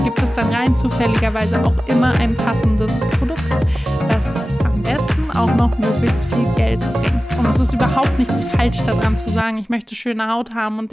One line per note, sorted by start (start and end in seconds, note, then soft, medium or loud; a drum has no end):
0.00 4.61 A#4 medium
0.00 4.61 A#5 medium
0.07 closed hi-hat medium
0.07 tambourine soft
0.17 0.26 D#3 loud
0.17 0.26 F#3 medium
0.17 0.26 A#3 medium
0.17 0.26 C#4 loud
0.17 0.31 D#4 medium
0.17 0.31 F#4 medium
0.17 0.31 G#4 medium
0.17 kick loud
0.17 clap loud
0.17 closed hi-hat medium
0.31 tambourine soft
0.42 0.52 G#2 medium
0.42 0.50 D#3 medium
0.42 0.51 F#3 medium
0.42 0.51 A#3 medium
0.42 0.51 C#4 medium
0.42 muted clean electric guitar stroke soft
0.42 cross-stick medium
0.42 open hi-hat loud
0.42 tambourine medium
0.42 high conga loud
0.56 closed hi-hat medium
0.56 tambourine soft
0.66 0.99 A#1 loud
0.66 0.81 C#4 loud
0.66 0.81 G#4 loud
0.66 0.81 C5 loud
0.66 kick loud
0.66 closed hi-hat medium
0.66 tambourine medium
0.66 low conga medium
0.80 tambourine soft
0.80 low conga medium
0.91 1.00 C#3 medium
0.91 1.00 G#3 medium
0.91 1.00 A#3 medium
0.91 1.00 C4 medium
0.91 muted clean electric guitar stroke soft
0.91 open hi-hat loud
0.91 tambourine medium
1.05 1.13 A#1 medium
1.05 1.16 C#4 medium
1.05 1.16 G#4 medium
1.05 1.16 C5 loud
1.05 closed hi-hat medium
1.15 kick loud
1.15 clap loud
1.15 closed hi-hat soft
1.15 tambourine medium
1.30 muted clean electric guitar stroke soft
1.30 tambourine soft
1.40 1.73 F2 medium
1.40 open hi-hat loud
1.40 tambourine medium
1.40 high conga medium
1.54 1.61 C#3 loud
1.54 1.61 G#3 medium
1.54 1.61 A#3 medium
1.54 1.61 C4 loud
1.54 cross-stick medium
1.54 closed hi-hat medium
1.54 tambourine soft
1.65 muted clean electric guitar stroke soft
1.65 kick loud
1.65 closed hi-hat medium
1.65 tambourine soft
1.79 muted clean electric guitar stroke loud
1.79 tambourine soft
1.89 1.98 D#3 loud
1.89 1.98 F3 medium
1.89 1.98 G#3 medium
1.89 1.98 C4 loud
1.89 2.04 F4 medium
1.89 2.04 G#4 medium
1.89 2.04 D#5 loud
1.89 open hi-hat loud
1.89 tambourine medium
2.03 2.11 F1 loud
2.03 closed hi-hat medium
2.03 tambourine soft
2.14 2.22 D#3 loud
2.14 2.23 F3 medium
2.14 2.23 G#3 medium
2.14 2.23 C4 loud
2.14 2.28 F4 medium
2.14 2.28 G#4 medium
2.14 2.28 D#5 medium
2.14 kick loud
2.14 clap loud
2.14 closed hi-hat medium
2.14 tambourine medium
2.28 2.36 F1 medium
2.28 tambourine soft
2.38 2.47 C#3 medium
2.38 2.47 G#3 medium
2.38 2.47 A#3 medium
2.38 2.47 C4 medium
2.38 2.79 C#4 medium
2.38 2.80 G#4 medium
2.38 2.80 C5 loud
2.38 muted fingered electric bass stroke soft
2.38 cross-stick medium
2.38 open hi-hat loud
2.38 tambourine loud
2.38 high conga medium
2.53 2.61 A#1 medium
2.53 closed hi-hat soft
2.53 tambourine soft
2.63 kick loud
2.63 closed hi-hat medium
2.63 tambourine medium
2.63 low conga medium
2.77 2.95 A#1 loud
2.77 tambourine soft
2.77 low conga medium
2.88 2.96 C#3 medium
2.88 2.96 G#3 medium
2.88 2.96 A#3 medium
2.88 2.97 C4 medium
2.88 muted clean electric guitar stroke soft
2.88 open hi-hat loud
2.88 tambourine medium
3.01 3.10 A#1 medium
3.01 3.13 C#4 medium
3.01 3.13 G#4 medium
3.01 3.13 C5 medium
3.01 cross-stick medium
3.01 closed hi-hat medium
3.01 tambourine soft
3.12 kick loud
3.12 clap loud
3.12 closed hi-hat soft
3.12 tambourine soft
3.26 muted clean electric guitar stroke soft
3.26 tambourine soft
3.37 3.75 D#2 medium
3.37 clap medium
3.37 open hi-hat loud
3.37 tambourine medium
3.37 high conga medium
3.51 3.57 C#3 loud
3.51 3.58 G#3 medium
3.51 3.58 A#3 medium
3.51 3.58 C4 loud
3.51 cross-stick medium
3.51 closed hi-hat medium
3.51 tambourine soft
3.62 muted clean electric guitar stroke soft
3.62 kick loud
3.62 closed hi-hat medium
3.62 tambourine soft
3.75 3.84 C#2 loud
3.75 muted clean electric guitar stroke loud
3.75 tambourine soft
3.86 3.97 C#2 medium
3.86 4.00 D#4 medium
3.86 4.00 F#4 medium
3.86 4.00 C#5 loud
3.86 open hi-hat loud
3.86 tambourine loud
4.00 4.11 D#3 medium
4.00 4.11 F#3 medium
4.00 4.11 A#3 medium
4.00 4.11 C#4 medium
4.00 closed hi-hat soft
4.00 tambourine soft
4.11 4.21 A#1 medium
4.11 4.25 D#4 medium
4.11 4.25 F#4 medium
4.11 4.25 C#5 medium
4.11 kick loud
4.11 clap loud
4.11 closed hi-hat medium
4.24 4.33 A#1 medium
4.24 4.31 D#3 loud
4.24 4.31 F#3 medium
4.24 4.32 A#3 medium
4.24 4.32 C#4 loud
4.24 tambourine soft
4.35 4.44 D#3 medium
4.35 4.44 F#3 medium
4.35 4.44 A#3 medium
4.35 4.44 C#4 medium
4.35 muted clean electric guitar stroke soft
4.35 cross-stick medium
4.35 open hi-hat loud
4.35 tambourine medium
4.35 high conga medium
4.49 4.57 C#2 medium
4.49 closed hi-hat soft
4.49 tambourine soft
4.60 4.93 A#1 loud
4.60 4.74 C#4 loud
4.60 9.42 F4 medium
4.60 4.74 G#4 medium
4.60 4.74 C5 loud
4.60 9.42 F5 medium
4.60 kick loud
4.60 closed hi-hat medium
4.60 tambourine soft
4.60 low conga medium
4.74 tambourine soft
4.74 low conga medium
4.84 4.93 C#3 medium
4.84 4.93 G#3 medium
4.84 4.93 A#3 medium
4.84 4.93 C4 medium
4.84 muted clean electric guitar stroke soft
4.84 open hi-hat loud
4.84 tambourine medium
4.98 5.07 A#1 medium
4.98 5.09 C#4 medium
4.98 5.09 G#4 medium
4.98 5.09 C5 medium
4.98 closed hi-hat medium
4.98 tambourine soft
5.09 5.20 A#1 medium
5.09 kick loud
5.09 clap loud
5.09 closed hi-hat soft
5.09 tambourine soft
5.23 muted clean electric guitar stroke soft
5.23 tambourine soft
5.34 5.66 F2 medium
5.34 open hi-hat medium
5.34 tambourine medium
5.34 high conga medium
5.47 5.54 C#3 loud
5.47 5.54 G#3 medium
5.47 5.54 A#3 medium
5.47 5.55 C4 loud
5.47 cross-stick medium
5.47 closed hi-hat medium
5.47 tambourine soft
5.59 muted clean electric guitar stroke soft
5.59 kick loud
5.59 closed hi-hat medium
5.59 tambourine soft
5.72 muted clean electric guitar stroke loud
5.72 tambourine soft
5.83 5.91 D#3 loud
5.83 5.91 F3 medium
5.83 5.92 G#3 medium
5.83 5.92 C4 loud
5.83 5.97 F4 medium
5.83 5.97 G#4 medium
5.83 5.97 D#5 loud
5.83 open hi-hat loud
5.83 tambourine medium
5.96 6.05 F1 loud
5.96 closed hi-hat soft
5.96 tambourine soft
6.07 6.16 D#3 loud
6.07 6.16 F3 medium
6.07 6.16 G#3 medium
6.07 6.16 C4 loud
6.07 6.22 F4 medium
6.07 6.22 G#4 medium
6.07 6.22 D#5 medium
6.07 kick loud
6.07 clap loud
6.07 closed hi-hat medium
6.07 tambourine medium
6.21 6.29 F1 medium
6.21 tambourine soft
6.32 6.40 C#3 medium
6.32 6.41 G#3 medium
6.32 6.41 A#3 medium
6.32 6.41 C4 medium
6.32 6.73 C#4 medium
6.32 6.73 G#4 medium
6.32 6.73 C5 loud
6.32 muted fingered electric bass stroke soft
6.32 cross-stick medium
6.32 open hi-hat medium
6.32 tambourine medium
6.32 high conga medium
6.46 6.54 A#1 medium
6.46 closed hi-hat soft
6.46 tambourine soft
6.57 kick loud
6.57 closed hi-hat medium
6.57 tambourine medium
6.57 low conga medium
6.71 6.88 A#1 loud
6.71 tambourine soft
6.71 low conga medium
6.81 6.90 C#3 medium
6.81 6.90 G#3 medium
6.81 6.90 A#3 medium
6.81 6.90 C4 medium
6.81 muted clean electric guitar stroke soft
6.81 open hi-hat loud
6.81 tambourine medium
6.95 7.03 A#1 medium
6.95 7.06 C#4 medium
6.95 7.06 G#4 medium
6.95 7.06 C#5 medium
6.95 cross-stick medium
6.95 closed hi-hat medium
6.95 tambourine soft
7.06 7.16 A#1 medium
7.06 kick loud
7.06 clap loud
7.06 closed hi-hat medium
7.06 tambourine medium
7.20 muted clean electric guitar stroke soft
7.20 tambourine soft
7.30 7.69 D#2 medium
7.30 clap medium
7.30 open hi-hat medium
7.30 tambourine medium
7.30 high conga medium
7.44 7.51 C#3 loud
7.44 7.51 G#3 medium
7.44 7.51 A#3 medium
7.44 7.51 C4 loud
7.44 cross-stick medium
7.44 closed hi-hat medium
7.44 tambourine soft
7.55 muted clean electric guitar stroke soft
7.55 kick loud
7.55 closed hi-hat medium
7.55 tambourine medium
7.69 7.77 C#2 loud
7.69 muted clean electric guitar stroke loud
7.69 tambourine soft
7.79 7.90 C#2 medium
7.79 7.88 D#3 loud
7.79 7.88 F#3 medium
7.79 7.88 A#3 medium
7.79 7.88 C#4 loud
7.79 7.94 D#4 medium
7.79 7.94 F#4 medium
7.79 7.94 C#5 loud
7.79 open hi-hat loud
7.79 tambourine medium
7.94 closed hi-hat medium
7.94 tambourine soft
8.04 8.13 D#3 medium
8.04 8.13 F#3 medium
8.04 8.13 A#3 medium
8.04 8.13 C#4 loud
8.04 8.18 D#4 medium
8.04 8.18 F#4 medium
8.04 8.18 C#5 medium
8.04 kick loud
8.04 clap loud
8.04 closed hi-hat medium
8.04 tambourine medium
8.19 tambourine soft
8.29 8.39 G#2 medium
8.29 8.37 D#3 medium
8.29 8.37 F#3 medium
8.29 8.38 A#3 medium
8.29 8.38 C#4 medium
8.29 muted clean electric guitar stroke soft
8.29 cross-stick medium
8.29 open hi-hat medium
8.29 tambourine medium
8.29 high conga medium
8.43 closed hi-hat medium
8.43 tambourine soft
8.53 8.86 A#1 loud
8.53 8.68 C#4 loud
8.53 8.68 G#4 loud
8.53 8.68 C5 loud
8.53 kick loud
8.53 closed hi-hat medium
8.53 tambourine medium
8.53 low conga medium
8.67 tambourine soft
8.67 low conga medium
8.78 8.87 C#3 medium
8.78 8.87 G#3 medium
8.78 8.87 A#3 medium
8.78 8.87 C4 medium
8.78 muted clean electric guitar stroke soft
8.78 open hi-hat loud
8.78 tambourine loud
8.92 9.00 A#1 medium
8.92 9.03 C#4 medium
8.92 9.03 G#4 medium
8.92 9.03 C5 medium
8.92 closed hi-hat medium
8.92 tambourine soft
9.03 kick loud
9.03 clap loud
9.03 closed hi-hat medium
9.03 tambourine medium
9.16 muted clean electric guitar stroke soft
9.16 tambourine soft
9.27 9.42 F2 medium
9.27 open hi-hat medium
9.27 tambourine medium
9.27 high conga medium